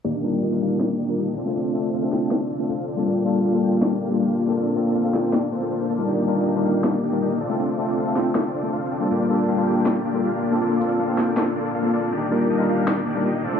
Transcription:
<<
  \new Staff \with { instrumentName = "Supersaw synth" } { \time 4/4 \key ees \lydian \tempo 4 = 159 <bes d' ees' g' d''>8 <bes d' ees' g' d''>8 <bes d' ees' g' ees''>8 <bes d' ees' g' f''>8 <bes d' ees' g' d''>8 <bes d' ees' g' d''>8 <bes d' ees' g' ees''>8 <c' d' f' a' d''>8 | <c' d' f' a' d''>8 <c' d' f' a' d''>8 <c' d' f' a' f''>8 <c' d' f' a' g''>8 <c' d' f' d''>8 <c' d' f' a' d''>8 <c' d' f' a' f''>8 <c' d' f' a' d''>8 | <bes d' f' g' d''>8 <bes d' f' g' d''>8 <bes d' f' g' f''>8 <bes d' f' g' g''>8 <bes d' g' d''>8 <bes d' f' g' d''>8 <bes d' f' g' f''>8 <bes d' f' g' d''>8 | <bes d' f' a' d''>8 <bes d' f' a' d''>8 <bes d' f' a' f''>8 <bes d' f' a' g''>8 <bes d' f' a' d''>8 <bes d' f' a' c''>8 <bes d' f' a' c''>8 <bes d' f' a' d''>8 |
<bes d' ees' g' d''>8 <bes d' ees' g' d''>8 <bes d' ees' g' ees''>8 <bes d' ees' g' f''>8 <bes d' ees' g' d''>8 <bes d' ees' g' d''>8 <bes d' ees' g' ees''>8 <c' d' f' a' d''>8 | <c' d' f' a' d''>8 <c' d' f' a' d''>8 <c' d' f' a' f''>8 <c' d' f' a' g''>8 <c' d' f' a' d''>8 <c' d' f' a' d''>8 <c' d' f' a' f''>8 <c' d' f' a' d''>8 | <bes d' f' g' d''>8 <bes d' f' g' d''>8 <bes d' f' g' f''>8 <bes d' f' g' g''>8 <bes d' f' g' d''>8 <bes d' f' g' d''>8 <bes d' f' g' f''>8 <bes d' f' g' d''>8 | <bes d' f' a' d''>8 <bes d' f' a' d''>8 <bes d' f' a' f''>8 <bes d' f' a' g''>8 <bes d' f' a' d''>8 <bes d' f' a' d''>8 <bes d' f' a' f''>8 <bes d' f' a' d''>8 |
<bes d' ees' g' d''>8 <bes d' ees' g' d''>8 <bes d' ees' g' ees''>8 <bes d' ees' g' f''>8 <bes d' ees' g' d''>8 <bes d' ees' g' d''>8 <bes d' ees' g' ees''>8 <c' d' f' a' d''>8 | }
  \new Staff \with { instrumentName = "Tine electric piano" } { \time 4/4 \key ees \lydian r8 <g d' ees' f' bes'>8. <g d' ees' f' bes'>8. <g d' ees' f' bes'>16 r8 <g d' ees' f' bes'>16 r8. <a c' d' f' a'>16~ | <a c' d' f' a'>8 <a c' d' f' a'>8. <a c' d' f' a'>8. <a c' d' f' a'>16 r8 <a c' d' f' a'>16 r8. <g bes d' f' a'>16~ | <g bes d' f' a'>8 <g bes d' f' a'>8. <g bes d' f' a'>8. <g bes d' f' a'>16 r8 <g bes d' f' a'>16 r8. <bes c' d' f' a'>16~ | <bes c' d' f' a'>8 <bes c' d' f' a'>8. <bes c' d' f' a'>8. <bes c' d' f' a'>16 r8 <bes c' d' f' a'>16 r8. <g d' ees' f' bes'>16~ |
<g d' ees' f' bes'>8 <g d' ees' f' bes'>8. <g d' ees' f' bes'>8. <g d' ees' f' bes'>16 r8 <g d' ees' f' bes'>16 r8. <a c' d' f' a'>16~ | <a c' d' f' a'>8 <a c' d' f' a'>8. <a c' d' f' a'>8. <a c' d' f' a'>16 r8 <a c' d' f' a'>16 r8. <g bes d' f' a'>16~ | <g bes d' f' a'>8 <g bes d' f' a'>8. <g bes d' f' a'>8. <g bes d' f' a'>16 r8 <g bes d' f' a'>16 r8. <bes c' d' f' a'>16~ | <bes c' d' f' a'>8 <bes c' d' f' a'>8. <bes c' d' f' a'>8. <bes c' d' f' a'>16 r4 <bes c' d' f' a'>8. |
r8 <g d' ees' f' bes'>8. <g d' ees' f' bes'>8. <g d' ees' f' bes'>16 r8 <g d' ees' f' bes'>16 r8. <a c' d' f' a'>16 | }
  \new DrumStaff \with { instrumentName = "Drums" } \drummode { \time 4/4 r4 r4 sn4 r4 | r4 r8 sn8 sn4 r4 | r4 r4 sn4 r4 | r4 r8 sn8 sn4 r4 |
r4 r4 sn4 r4 | r4 r8 sn8 sn4 r4 | r4 r4 sn4 r4 | r4 r8 sn8 sn4 r4 |
r4 r4 sn4 r4 | }
>>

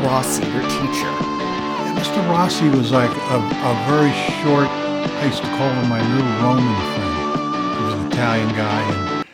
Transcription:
<<
  \new Staff \with { instrumentName = "Lead electric guitar" } { \time 4/4 \key d \major \tempo 4 = 156 r4. d''8 c''4 c''8 c''8~ | c''8 a'8 d'8 r2 d''8 | b'8 a'8 g'4 fis'4 e'8 d'8~ | d'4. r8 g''2 |
e''8 d''8 b'8 d''2~ d''8~ | d''8 r2 b'8 e''4 | }
  \new Staff \with { instrumentName = "Overdriven electric guitar" } { \time 4/4 \key d \major <d d' fis'>8 <d d'>8 <d d'>8 <d d' fis'>8 <d d'>8 <d d' fis'>8 <d d'>8 <d d'>8 | <d d' fis'>8 <d d'>8 <d d'>8 <d d' fis'>8 <d d'>8 <d d' fis'>8 <d d'>8 <d d'>8 | <g b d'>8 <g d'>8 <g d'>8 <g b d'>8 <g d'>8 <g b d'>8 <g d'>8 <g d'>8 | <g b d'>8 <g d'>8 <g d'>8 <g b d'>8 <g d'>8 <g b d'>8 <g d'>8 <g d'>8 |
<d d' fis'>8 <d d'>8 <d d'>8 <d d' fis'>8 <d d'>8 <d d' fis'>8 <d d'>8 <d d'>8 | <d d' fis'>8 <d d'>8 <d d'>8 <d d' fis'>8 <d d'>8 <d d' fis'>8 <d d'>8 <d d'>8 | }
  \new Staff \with { instrumentName = "Overdriven electric guitar" } { \time 4/4 \key d \major r4 <d d' fis' a'>8 r8 <d d' fis' a'>8 r4 <d d' fis' a'>8 | r4 <d d' fis' a'>8 r8 <d d' fis' a'>8 r4 <d d' fis' a'>8 | r4 <g b d' b'>8 r8 <g b d' b'>8 r4 <g b d' b'>8 | r4 <g b d' b'>8 r8 <g b d' b'>8 r4 <g b d' b'>8 |
r4 <d d' fis' a'>8 r8 <d d' fis' a'>8 r4 <d d' fis' a'>8 | r4 <d d' fis' a'>8 r8 <d d' fis' a'>8 r4 <d d' fis' a'>8 | }
  \new Staff \with { instrumentName = "Picked electric bass" } { \clef bass \time 4/4 \key d \major d,8 d,8 d,8 d,8 d,8 d,8 d,8 b,,8 | d,8 d,8 d,8 d,8 d,8 d,8 d,8 a,,8 | g,,8 g,,8 g,,8 g,,8 g,,8 g,,8 g,,8 e,,8 | g,,8 g,,8 g,,8 g,,8 g,,8 g,,8 g,,8 cis,8 |
d,8 d,8 d,8 d,8 d,8 d,8 d,8 b,,8 | d,8 d,8 d,8 d,8 d,8 d,8 d,8 a,,8 | }
  \new DrumStaff \with { instrumentName = "Drums" } \drummode { \time 4/4 <cymc bd>8 hho8 <hho sn>8 hho8 <hho bd>8 hho8 <hho sn>8 hho8 | <hho bd>8 hho8 <hho sn>8 hho8 <hho bd>8 hho8 <hho sn>8 hho8 | <hho bd>8 hho8 <hho sn>8 hho8 <hho bd>8 hho8 <hho sn>8 hho8 | <hho bd>8 hho8 <hho sn>8 hho16 bd16 <bd sn>4 sn8 sn8 |
<cymc hho bd>8 hho8 <hho sn>8 hho8 <hho bd>8 hho8 <hho sn>8 hho8 | <hho bd>8 hho8 <hho sn>8 hho8 <hho bd>8 hho8 <hho sn>8 hho8 | }
>>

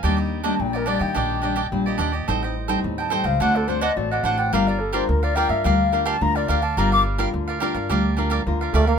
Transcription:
<<
  \new Staff \with { instrumentName = "Flute" } { \time 4/4 \key g \minor \tempo 4 = 107 r8. a''16 g''16 bes'16 d''16 g''4. r8. | r4 r16 a''16 g''16 f''16 fis''16 a'16 c''16 ees''16 d''16 ees''16 fis''16 g''16 | f''16 d''16 a'16 c''16 bes'16 d''16 g''16 e''16 f''8. a''16 bes''16 d''16 f''16 a''16 | bes''16 d'''16 r2. r8 | }
  \new Staff \with { instrumentName = "Cavaquinho" } { \time 4/4 \key g \minor <d' g' d'' ees''>16 <d'' ees''>8 <d' g' d'' ees''>16 r16 <g' d'' ees''>16 <d' g' d'' ees''>16 <g' d'' ees''>16 <d' g' d'' ees''>8 <d' g' d'' ees''>16 <d' g' d'' ees''>16 r16 <g' d'' ees''>16 <d' g' d'' ees''>16 <g' d'' ees''>16 | <a' c'' ees'' g''>16 <c'' ees'' g''>8 <a' c'' ees'' g''>16 r16 <c'' ees'' g''>16 <a' c'' ees'' g''>16 <c'' ees'' g''>16 <d' c'' d'' fis''>8 <d' c'' d'' fis''>16 <d' c'' d'' fis''>16 r16 <c'' d'' fis''>16 <d' c'' d'' fis''>16 <c'' d'' fis''>16 | <g' bes' d'' f''>16 <bes' d'' f''>8 <g' bes' d'' f''>16 r16 <bes' d'' f''>16 <g' bes' d'' f''>16 <bes' d'' f''>16 <g' bes' d'' f''>8 <g' bes' d'' f''>16 <g' bes' d'' f''>16 r16 <bes' d'' f''>16 <g' bes' d'' f''>16 <bes' d'' f''>16 | <g' bes' d'' f''>16 <bes' d'' f''>8 <g' bes' d'' f''>16 r16 <bes' d'' f''>16 <g' bes' d'' f''>16 <bes' d'' f''>16 <g' bes' d'' f''>8 <g' bes' d'' f''>16 <g' bes' d'' f''>16 r16 <bes' d'' f''>16 <g' bes' d'' f''>16 <bes' d'' f''>16 | }
  \new Staff \with { instrumentName = "Nylon-string guitar" } { \time 4/4 \key g \minor << { <g bes d'>8. <g bes d'>8. <g bes d'>4 <g bes d'>16 r16 <g bes d'>8. r16 | <g c' ees'>8 r16 <g c' ees'>8. <g c' ees'>8 <a c' fis'>8 <a c' fis'>16 r16 <a c' fis'>4 | <d' f' bes'>8 r16 <d' f' bes'>8. <d' f' bes'>8. r16 <d' f' bes'>8 <d' f' bes'>8. r16 | <d' f' bes'>8 r16 <d' f' bes'>8. <d' f' bes'>8. r16 <d' f' bes'>8 <d' f' bes'>8. r16 | } \\ { ees4 bes,4 ees4 bes,4 | a,4 a,4 d4 a,4 | g4 d4 g4 d4 | g4 d4 g4 d4 | } >> }
  \new Staff \with { instrumentName = "Trombone" } { \time 4/4 \key g \minor r1 | r1 | r1 | r2. r8 a16 bes16 | }
  \new Staff \with { instrumentName = "Upright bass" } { \clef bass \time 4/4 \key g \minor ees,4 bes,,8. ees16 bes,,4 bes,,8 ees,8 | a,,4 ees,8. cis,16 d,4 a,,8 a,,8 | g,,4 d,8. g,16 d,4 d,8 d,8 | g,,4 d,8. g,16 d,4 d,8 d,8 | }
>>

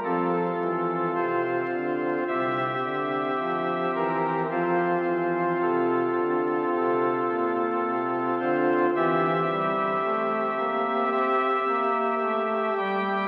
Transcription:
<<
  \new Staff \with { instrumentName = "Pipe organ" } { \time 4/4 \key f \major \tempo 4 = 54 << { a'4 c''4 e''4. bes'8 | c''4 a'4 a'4. c''8 | e''2 e''4. g''8 | } \\ { <c' f'>2 <c' g'>2 | <c' f'>1 | <c' g'>1 | } >> }
  \new Staff \with { instrumentName = "Pipe organ" } { \clef bass \time 4/4 \key f \major <f, f>8 e8 c8 d8 <c, c>8 d8 f8 e8 | <f, f>8 e8 c8 d8 c8 bes,8 c8 d8 | <e, e>8 g8 a8 bes8 c'8 bes8 a8 g8 | }
>>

